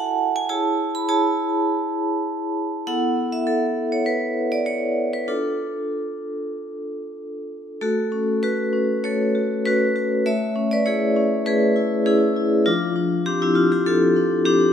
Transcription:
0.00 0.46 E4 medium
0.00 0.46 F#4 medium
0.00 0.46 A4 medium
0.00 0.52 E5 medium
0.00 0.52 F#5 loud
0.00 0.36 G#5 loud
0.00 0.49 A5 loud
0.36 0.50 G#5 loud
0.49 1.07 E4 medium
0.49 1.07 G#4 medium
0.49 1.07 C#5 medium
0.49 0.94 A5 loud
0.95 1.09 B5 loud
1.09 2.83 E4 medium
1.09 2.83 G#4 medium
1.09 2.83 C#5 medium
1.09 2.87 A5 loud
2.87 5.25 B3 medium
2.87 5.25 E4 medium
2.87 3.46 A4 medium
2.87 3.32 F#5 loud
3.32 3.47 E5 medium
3.47 3.91 A4 medium
3.92 4.07 C#5 medium
4.06 4.52 B4 medium
4.52 4.67 D5 medium
4.66 5.13 C#5 loud
5.13 5.29 B4 medium
5.28 7.76 D4 medium
5.28 7.76 F4 soft
5.28 7.17 A4 medium
7.81 9.00 A3 medium
7.81 8.39 F#4 medium
7.81 8.43 A4 loud
8.12 8.61 C#4 medium
8.43 9.00 F#4 medium
8.43 9.04 B4 loud
8.73 9.22 C#4 medium
9.04 10.22 A3 medium
9.04 9.62 A4 medium
9.04 9.65 C#5 loud
9.35 9.66 F#4 medium
9.65 10.14 C#4 medium
9.65 9.94 F#4 medium
9.65 10.26 B4 loud
9.96 10.26 F#4 medium
10.26 11.43 A3 medium
10.26 10.68 C#5 medium
10.26 10.71 E5 loud
10.56 11.04 C#4 medium
10.71 10.86 B4 medium
10.71 10.86 D5 loud
10.86 11.34 E4 medium
10.86 11.43 G#4 medium
10.86 11.46 C#5 loud
11.16 11.64 C#4 medium
11.46 12.62 A3 medium
11.46 12.03 G#4 medium
11.46 12.06 B4 loud
11.76 12.06 E4 medium
12.06 12.53 C#4 medium
12.06 12.35 E4 medium
12.06 12.65 G#4 loud
12.36 12.66 E4 medium
12.66 13.82 F3 medium
12.66 12.95 D4 medium
12.66 13.25 F4 loud
12.96 13.26 D4 medium
13.26 13.42 C4 medium
13.26 13.40 D4 medium
13.26 13.41 G4 loud
13.42 13.56 C4 medium
13.42 13.56 E4 medium
13.55 13.70 D4 medium
13.55 13.71 F4 loud
13.72 13.86 E4 medium
13.72 13.86 G4 loud
13.86 14.34 C4 medium
13.86 14.42 F4 medium
13.86 14.46 A4 loud
14.16 14.45 D4 medium
14.45 14.73 C4 medium
14.45 14.73 D4 medium
14.45 14.73 G4 loud

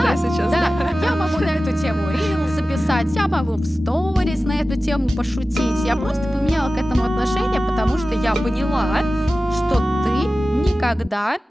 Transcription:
0.00 0.47 D#2 medium
0.00 1.39 F#3 medium
0.00 1.37 G#3 medium
0.00 1.39 B3 medium
0.00 1.39 C#4 medium
0.00 1.39 D#4 medium
0.00 0.94 F4 medium
0.45 0.87 C#2 medium
0.92 1.34 E2 medium
0.92 1.38 D#4 medium
1.36 4.13 D#2 medium
1.36 2.26 F3 medium
1.36 2.26 G#3 medium
1.36 2.27 A#3 medium
1.36 2.27 C#4 medium
1.36 3.67 D#4 medium
1.36 2.28 D#4 medium
2.76 3.66 F3 medium
2.76 3.66 G#3 medium
2.76 3.66 A#3 medium
2.76 3.67 C#4 medium
2.76 2.84 D4 medium
2.86 3.71 D#4 medium
4.14 5.05 G#1 loud
4.14 5.05 F#3 medium
4.14 5.05 G#3 medium
4.14 5.06 A#3 medium
4.14 5.06 B3 medium
4.14 5.07 D#4 medium
4.14 kick medium
4.14 closed hi-hat medium
5.08 5.98 A#1 medium
5.08 kick medium
5.08 closed hi-hat medium
5.54 6.44 F#3 medium
5.54 6.45 G#3 soft
5.54 6.45 A#3 soft
5.54 6.46 B3 soft
5.54 6.46 F#4 medium
5.54 cross-stick loud
5.54 closed hi-hat soft
5.59 5.99 D#4 medium
5.98 6.06 C4 medium
6.03 6.45 G#1 medium
6.03 6.50 C#4 medium
6.49 6.91 A1 medium
6.49 6.93 D#4 medium
6.49 kick medium
6.49 closed hi-hat medium
6.94 9.70 G#1 loud
6.94 7.84 F#3 medium
6.94 7.84 G#3 medium
6.94 7.85 A#3 medium
6.94 7.85 B3 medium
6.94 7.86 F#4 medium
6.94 7.91 F#4 medium
6.94 kick medium
6.94 closed hi-hat medium
7.87 8.36 D#4 medium
7.87 kick medium
7.87 closed hi-hat medium
8.33 9.23 F#3 medium
8.33 9.24 G#3 medium
8.33 9.24 A#3 soft
8.33 9.25 B3 medium
8.33 9.31 D#4 medium
8.33 9.25 D#4 medium
8.33 cross-stick loud
8.33 closed hi-hat medium
9.28 9.78 F4 medium
9.28 kick medium
9.28 closed hi-hat medium
9.73 10.63 C#2 medium
9.73 10.63 F#3 medium
9.73 10.63 G#3 medium
9.73 10.64 B3 medium
9.73 10.64 C#4 medium
9.73 9.82 D4 medium
9.73 10.24 F#4 loud
9.73 kick medium
9.73 closed hi-hat medium
9.83 10.68 D#4 medium
10.22 10.88 G#4 medium
10.66 11.08 D#2 medium
10.66 kick medium
10.66 closed hi-hat medium

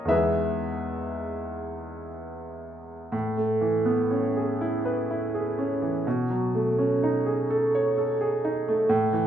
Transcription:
0.00 0.14 A#4 medium
0.00 0.14 C#5 medium
0.00 0.15 D#5 medium
0.00 0.15 F5 medium
0.05 3.06 E2 soft
0.05 3.07 E3 soft
0.05 3.07 G#3 soft
0.05 3.08 B3 soft
0.05 2.10 E5 medium
0.09 3.08 D#4 soft
0.09 2.07 G#4 soft
0.09 2.07 B4 medium
3.12 6.01 A2 medium
3.37 3.76 A3 soft
3.61 4.00 E3 soft
3.85 4.25 B3 soft
4.11 4.50 C#4 soft
4.37 4.75 G#4 soft
4.61 5.00 E4 medium
4.85 5.24 B4 soft
5.11 5.49 E4 soft
5.34 5.72 G#4 soft
5.58 5.96 C#4 medium
5.82 6.05 E3 soft
6.07 8.86 B2 medium
6.30 6.68 F#3 soft
6.55 6.93 A3 soft
6.78 7.17 C#4 medium
7.03 7.41 D#4 medium
7.26 7.64 G#4 soft
7.50 7.88 A4 medium
7.75 8.12 C#5 medium
7.98 8.35 A4 medium
8.21 8.57 G#4 medium
8.45 8.81 D#4 medium
8.68 8.90 A3 medium
8.89 9.27 A2 medium
9.13 9.27 E3 medium

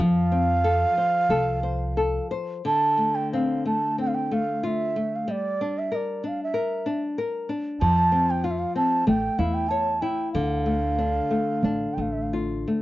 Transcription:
0.00 0.83 F2 loud
0.00 2.61 F3 medium
0.00 2.29 F5 loud
0.32 0.62 C4 soft
0.64 0.95 A4 medium
0.97 1.29 C5 soft
1.29 2.18 C2 medium
1.29 1.62 A4 medium
1.63 1.96 C5 medium
1.97 2.30 A4 medium
2.31 2.64 C5 soft
2.65 5.23 D3 medium
2.65 3.16 A5 loud
2.98 3.30 A3 soft
3.15 3.32 G5 medium
3.33 3.65 C4 soft
3.33 3.63 F5 medium
3.65 3.97 A3 soft
3.65 3.96 A5 medium
3.98 4.30 C4 soft
3.98 4.09 G5 loud
4.07 4.16 F5 medium
4.14 4.35 G5 medium
4.31 4.63 A3 soft
4.31 4.67 F5 medium
4.63 4.95 F4 medium
4.63 5.17 E5 medium
4.96 5.27 A3 soft
5.15 5.33 F5 medium
5.28 7.77 G3 medium
5.32 5.80 D5 medium
5.61 5.91 D4 soft
5.78 5.97 E5 medium
5.92 6.22 A#4 soft
5.92 6.29 D5 medium
6.24 6.54 D4 soft
6.24 6.41 F5 medium
6.44 7.00 E5 medium
6.54 6.85 A#4 medium
6.86 7.17 D4 medium
7.18 7.49 A#4 medium
7.49 7.80 D4 soft
7.81 8.63 F2 medium
7.81 9.03 F3 medium
7.81 8.31 A5 loud
8.12 8.43 C4 soft
8.30 8.46 G5 medium
8.44 8.75 F4 medium
8.44 8.52 F5 medium
8.51 8.60 E5 medium
8.59 8.76 F5 medium
8.75 9.06 C4 soft
8.75 9.05 A5 medium
9.07 9.27 A1 medium
9.07 10.30 A3 medium
9.07 9.41 G5 loud
9.38 10.01 E2 medium
9.38 9.70 E4 medium
9.38 9.55 F5 medium
9.54 9.70 G5 medium
9.69 10.02 C#5 medium
9.69 10.03 A5 loud
10.02 10.33 E4 medium
10.02 10.32 G5 medium
10.33 11.19 D2 medium
10.33 12.81 D3 medium
10.33 11.95 F5 medium
10.66 10.97 A3 soft
10.98 11.30 D4 medium
11.30 11.63 A3 soft
11.63 11.85 A1 medium
11.63 11.97 D4 medium
11.94 12.64 A1 medium
11.94 12.03 G5 medium
11.98 12.31 A3 soft
11.98 12.14 F5 medium
12.12 12.24 E5 medium
12.22 12.32 F5 medium
12.33 12.66 F4 soft
12.68 12.81 A3 soft

